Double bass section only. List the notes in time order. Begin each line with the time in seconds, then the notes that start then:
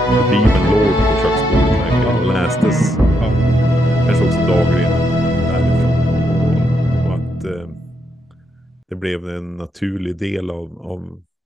0.08 B1
0.45 C#2
0.81 C#2
1.53 C#2
1.90 B1
2.26 B1
2.63 B1
3.00 E1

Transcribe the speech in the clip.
hur Bibeln låg på köksbordet verkligen ja. och lästes. Ja. Kanske också dagligen därifrån. Och, och, mm. och att... Eh, det blev en naturlig del av, av,